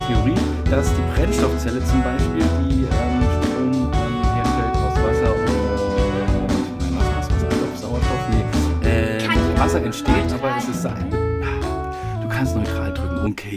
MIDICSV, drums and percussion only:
0, 0, Header, 1, 2, 480
1, 0, Start_track
1, 0, Key_signature, 3, "major"
1, 0, Tempo, 511945
1, 820, Time_signature, 4, 2, 24, 8
1, 12439, End_track
2, 0, Start_track
2, 0, Title_t, "Drums"
2, 141, Note_on_c, 9, 36, 95
2, 142, Note_on_c, 9, 42, 78
2, 144, Note_on_c, 9, 54, 50
2, 235, Note_off_c, 9, 36, 0
2, 236, Note_off_c, 9, 42, 0
2, 238, Note_off_c, 9, 54, 0
2, 336, Note_on_c, 9, 42, 95
2, 344, Note_on_c, 9, 38, 102
2, 348, Note_on_c, 9, 39, 87
2, 348, Note_on_c, 9, 54, 88
2, 430, Note_off_c, 9, 42, 0
2, 438, Note_off_c, 9, 38, 0
2, 442, Note_off_c, 9, 39, 0
2, 442, Note_off_c, 9, 54, 0
2, 615, Note_on_c, 9, 46, 54
2, 619, Note_on_c, 9, 36, 89
2, 626, Note_on_c, 9, 54, 62
2, 708, Note_off_c, 9, 46, 0
2, 712, Note_off_c, 9, 36, 0
2, 714, Note_on_c, 9, 38, 34
2, 719, Note_off_c, 9, 54, 0
2, 808, Note_off_c, 9, 38, 0
2, 810, Note_on_c, 9, 42, 91
2, 815, Note_on_c, 9, 36, 99
2, 816, Note_on_c, 9, 54, 54
2, 904, Note_off_c, 9, 42, 0
2, 909, Note_off_c, 9, 36, 0
2, 909, Note_off_c, 9, 54, 0
2, 1095, Note_on_c, 9, 36, 98
2, 1102, Note_on_c, 9, 42, 68
2, 1189, Note_off_c, 9, 36, 0
2, 1191, Note_off_c, 9, 42, 0
2, 1191, Note_on_c, 9, 42, 46
2, 1280, Note_off_c, 9, 42, 0
2, 1280, Note_on_c, 9, 42, 79
2, 1296, Note_on_c, 9, 38, 98
2, 1304, Note_on_c, 9, 39, 97
2, 1304, Note_on_c, 9, 54, 86
2, 1373, Note_off_c, 9, 42, 0
2, 1389, Note_off_c, 9, 38, 0
2, 1398, Note_off_c, 9, 39, 0
2, 1398, Note_off_c, 9, 54, 0
2, 1427, Note_on_c, 9, 42, 48
2, 1521, Note_off_c, 9, 42, 0
2, 1570, Note_on_c, 9, 42, 64
2, 1576, Note_on_c, 9, 54, 54
2, 1664, Note_off_c, 9, 42, 0
2, 1670, Note_off_c, 9, 54, 0
2, 1670, Note_on_c, 9, 38, 34
2, 1764, Note_off_c, 9, 38, 0
2, 1771, Note_on_c, 9, 42, 90
2, 1773, Note_on_c, 9, 36, 92
2, 1789, Note_on_c, 9, 54, 28
2, 1865, Note_off_c, 9, 42, 0
2, 1867, Note_off_c, 9, 36, 0
2, 1883, Note_off_c, 9, 54, 0
2, 2053, Note_on_c, 9, 42, 80
2, 2054, Note_on_c, 9, 36, 94
2, 2062, Note_on_c, 9, 54, 51
2, 2147, Note_off_c, 9, 42, 0
2, 2148, Note_off_c, 9, 36, 0
2, 2156, Note_off_c, 9, 54, 0
2, 2249, Note_on_c, 9, 42, 92
2, 2257, Note_on_c, 9, 38, 100
2, 2270, Note_on_c, 9, 39, 84
2, 2270, Note_on_c, 9, 54, 86
2, 2343, Note_off_c, 9, 42, 0
2, 2351, Note_off_c, 9, 38, 0
2, 2364, Note_off_c, 9, 39, 0
2, 2364, Note_off_c, 9, 54, 0
2, 2535, Note_on_c, 9, 36, 88
2, 2535, Note_on_c, 9, 42, 73
2, 2551, Note_on_c, 9, 54, 64
2, 2628, Note_off_c, 9, 36, 0
2, 2628, Note_off_c, 9, 42, 0
2, 2632, Note_on_c, 9, 38, 35
2, 2645, Note_off_c, 9, 54, 0
2, 2726, Note_off_c, 9, 38, 0
2, 2732, Note_on_c, 9, 54, 57
2, 2733, Note_on_c, 9, 36, 104
2, 2733, Note_on_c, 9, 42, 88
2, 2826, Note_off_c, 9, 36, 0
2, 2826, Note_off_c, 9, 54, 0
2, 2827, Note_off_c, 9, 42, 0
2, 2884, Note_on_c, 9, 38, 31
2, 2978, Note_off_c, 9, 38, 0
2, 3013, Note_on_c, 9, 36, 92
2, 3021, Note_on_c, 9, 42, 66
2, 3027, Note_on_c, 9, 54, 37
2, 3106, Note_off_c, 9, 36, 0
2, 3114, Note_off_c, 9, 42, 0
2, 3114, Note_on_c, 9, 42, 43
2, 3121, Note_off_c, 9, 54, 0
2, 3206, Note_off_c, 9, 42, 0
2, 3206, Note_on_c, 9, 42, 78
2, 3219, Note_on_c, 9, 39, 93
2, 3219, Note_on_c, 9, 54, 99
2, 3222, Note_on_c, 9, 38, 103
2, 3300, Note_off_c, 9, 42, 0
2, 3313, Note_off_c, 9, 39, 0
2, 3313, Note_off_c, 9, 54, 0
2, 3316, Note_off_c, 9, 38, 0
2, 3493, Note_on_c, 9, 42, 59
2, 3499, Note_on_c, 9, 54, 57
2, 3587, Note_off_c, 9, 42, 0
2, 3593, Note_off_c, 9, 54, 0
2, 3690, Note_on_c, 9, 36, 95
2, 3691, Note_on_c, 9, 42, 90
2, 3702, Note_on_c, 9, 54, 29
2, 3784, Note_off_c, 9, 36, 0
2, 3785, Note_off_c, 9, 42, 0
2, 3795, Note_off_c, 9, 54, 0
2, 3971, Note_on_c, 9, 36, 95
2, 3972, Note_on_c, 9, 42, 80
2, 3975, Note_on_c, 9, 54, 53
2, 4065, Note_off_c, 9, 36, 0
2, 4066, Note_off_c, 9, 42, 0
2, 4068, Note_off_c, 9, 54, 0
2, 4165, Note_on_c, 9, 42, 94
2, 4173, Note_on_c, 9, 38, 103
2, 4179, Note_on_c, 9, 39, 88
2, 4179, Note_on_c, 9, 54, 89
2, 4259, Note_off_c, 9, 42, 0
2, 4267, Note_off_c, 9, 38, 0
2, 4273, Note_off_c, 9, 39, 0
2, 4273, Note_off_c, 9, 54, 0
2, 4446, Note_on_c, 9, 42, 73
2, 4449, Note_on_c, 9, 36, 90
2, 4469, Note_on_c, 9, 54, 67
2, 4539, Note_off_c, 9, 42, 0
2, 4543, Note_off_c, 9, 36, 0
2, 4562, Note_off_c, 9, 54, 0
2, 4647, Note_on_c, 9, 36, 110
2, 4648, Note_on_c, 9, 42, 91
2, 4656, Note_on_c, 9, 54, 56
2, 4741, Note_off_c, 9, 36, 0
2, 4742, Note_off_c, 9, 42, 0
2, 4750, Note_off_c, 9, 54, 0
2, 4795, Note_on_c, 9, 38, 32
2, 4888, Note_off_c, 9, 38, 0
2, 4928, Note_on_c, 9, 36, 92
2, 4939, Note_on_c, 9, 42, 67
2, 4945, Note_on_c, 9, 54, 35
2, 5022, Note_off_c, 9, 36, 0
2, 5029, Note_off_c, 9, 42, 0
2, 5029, Note_on_c, 9, 42, 44
2, 5039, Note_off_c, 9, 54, 0
2, 5123, Note_off_c, 9, 42, 0
2, 5123, Note_on_c, 9, 42, 75
2, 5135, Note_on_c, 9, 39, 90
2, 5135, Note_on_c, 9, 54, 91
2, 5139, Note_on_c, 9, 38, 102
2, 5217, Note_off_c, 9, 42, 0
2, 5229, Note_off_c, 9, 39, 0
2, 5229, Note_off_c, 9, 54, 0
2, 5233, Note_off_c, 9, 38, 0
2, 5265, Note_on_c, 9, 42, 45
2, 5359, Note_off_c, 9, 42, 0
2, 5408, Note_on_c, 9, 42, 64
2, 5413, Note_on_c, 9, 54, 61
2, 5502, Note_off_c, 9, 42, 0
2, 5507, Note_off_c, 9, 54, 0
2, 5513, Note_on_c, 9, 38, 35
2, 5606, Note_off_c, 9, 38, 0
2, 5609, Note_on_c, 9, 36, 98
2, 5616, Note_on_c, 9, 42, 90
2, 5616, Note_on_c, 9, 54, 28
2, 5703, Note_off_c, 9, 36, 0
2, 5710, Note_off_c, 9, 42, 0
2, 5710, Note_off_c, 9, 54, 0
2, 5886, Note_on_c, 9, 54, 51
2, 5889, Note_on_c, 9, 36, 94
2, 5896, Note_on_c, 9, 42, 73
2, 5980, Note_off_c, 9, 54, 0
2, 5983, Note_off_c, 9, 36, 0
2, 5989, Note_off_c, 9, 42, 0
2, 6085, Note_on_c, 9, 42, 89
2, 6093, Note_on_c, 9, 38, 102
2, 6094, Note_on_c, 9, 39, 89
2, 6094, Note_on_c, 9, 54, 86
2, 6179, Note_off_c, 9, 42, 0
2, 6187, Note_off_c, 9, 38, 0
2, 6187, Note_off_c, 9, 39, 0
2, 6187, Note_off_c, 9, 54, 0
2, 6374, Note_on_c, 9, 42, 79
2, 6378, Note_on_c, 9, 54, 62
2, 6467, Note_off_c, 9, 42, 0
2, 6470, Note_on_c, 9, 38, 35
2, 6471, Note_off_c, 9, 54, 0
2, 6564, Note_off_c, 9, 38, 0
2, 6565, Note_on_c, 9, 36, 109
2, 6565, Note_on_c, 9, 42, 86
2, 6565, Note_on_c, 9, 54, 56
2, 6658, Note_off_c, 9, 42, 0
2, 6659, Note_off_c, 9, 36, 0
2, 6659, Note_off_c, 9, 54, 0
2, 6845, Note_on_c, 9, 36, 98
2, 6853, Note_on_c, 9, 54, 36
2, 6854, Note_on_c, 9, 42, 69
2, 6939, Note_off_c, 9, 36, 0
2, 6947, Note_off_c, 9, 54, 0
2, 6948, Note_off_c, 9, 42, 0
2, 7034, Note_on_c, 9, 42, 76
2, 7050, Note_on_c, 9, 38, 109
2, 7050, Note_on_c, 9, 39, 94
2, 7050, Note_on_c, 9, 54, 93
2, 7128, Note_off_c, 9, 42, 0
2, 7143, Note_off_c, 9, 38, 0
2, 7144, Note_off_c, 9, 39, 0
2, 7144, Note_off_c, 9, 54, 0
2, 7178, Note_on_c, 9, 42, 48
2, 7272, Note_off_c, 9, 42, 0
2, 7323, Note_on_c, 9, 42, 60
2, 7329, Note_on_c, 9, 54, 58
2, 7417, Note_off_c, 9, 42, 0
2, 7423, Note_off_c, 9, 54, 0
2, 7428, Note_on_c, 9, 38, 35
2, 7521, Note_off_c, 9, 38, 0
2, 7524, Note_on_c, 9, 36, 101
2, 7527, Note_on_c, 9, 42, 89
2, 7529, Note_on_c, 9, 54, 31
2, 7618, Note_off_c, 9, 36, 0
2, 7621, Note_off_c, 9, 42, 0
2, 7622, Note_off_c, 9, 54, 0
2, 7801, Note_on_c, 9, 54, 55
2, 7804, Note_on_c, 9, 42, 83
2, 7806, Note_on_c, 9, 36, 99
2, 7895, Note_off_c, 9, 54, 0
2, 7898, Note_off_c, 9, 42, 0
2, 7899, Note_off_c, 9, 36, 0
2, 8001, Note_on_c, 9, 42, 87
2, 8004, Note_on_c, 9, 39, 92
2, 8004, Note_on_c, 9, 54, 89
2, 8008, Note_on_c, 9, 38, 105
2, 8094, Note_off_c, 9, 42, 0
2, 8098, Note_off_c, 9, 39, 0
2, 8098, Note_off_c, 9, 54, 0
2, 8102, Note_off_c, 9, 38, 0
2, 8287, Note_on_c, 9, 42, 78
2, 8288, Note_on_c, 9, 36, 95
2, 8291, Note_on_c, 9, 54, 64
2, 8381, Note_off_c, 9, 36, 0
2, 8381, Note_off_c, 9, 42, 0
2, 8385, Note_off_c, 9, 54, 0
2, 8769, Note_on_c, 9, 36, 101
2, 8769, Note_on_c, 9, 49, 78
2, 8771, Note_on_c, 9, 38, 97
2, 8862, Note_off_c, 9, 49, 0
2, 8863, Note_off_c, 9, 36, 0
2, 8865, Note_off_c, 9, 38, 0
2, 8968, Note_on_c, 9, 36, 103
2, 8968, Note_on_c, 9, 38, 94
2, 9062, Note_off_c, 9, 36, 0
2, 9062, Note_off_c, 9, 38, 0
2, 9448, Note_on_c, 9, 49, 85
2, 9450, Note_on_c, 9, 36, 116
2, 9451, Note_on_c, 9, 38, 110
2, 9542, Note_off_c, 9, 49, 0
2, 9544, Note_off_c, 9, 36, 0
2, 9545, Note_off_c, 9, 38, 0
2, 9932, Note_on_c, 9, 38, 54
2, 10026, Note_off_c, 9, 38, 0
2, 10069, Note_on_c, 9, 48, 64
2, 10163, Note_off_c, 9, 48, 0
2, 10210, Note_on_c, 9, 45, 83
2, 10303, Note_off_c, 9, 45, 0
2, 10315, Note_on_c, 9, 43, 95
2, 10409, Note_off_c, 9, 43, 0
2, 10419, Note_on_c, 9, 54, 50
2, 10512, Note_off_c, 9, 54, 0
2, 10899, Note_on_c, 9, 39, 80
2, 10899, Note_on_c, 9, 54, 84
2, 10993, Note_off_c, 9, 39, 0
2, 10993, Note_off_c, 9, 54, 0
2, 11185, Note_on_c, 9, 54, 50
2, 11279, Note_off_c, 9, 54, 0
2, 11388, Note_on_c, 9, 54, 26
2, 11482, Note_off_c, 9, 54, 0
2, 11666, Note_on_c, 9, 54, 46
2, 11760, Note_off_c, 9, 54, 0
2, 11866, Note_on_c, 9, 39, 77
2, 11866, Note_on_c, 9, 54, 76
2, 11959, Note_off_c, 9, 39, 0
2, 11959, Note_off_c, 9, 54, 0
2, 12149, Note_on_c, 9, 54, 59
2, 12242, Note_off_c, 9, 54, 0
2, 12343, Note_on_c, 9, 54, 47
2, 12437, Note_off_c, 9, 54, 0
2, 12439, End_track
0, 0, End_of_file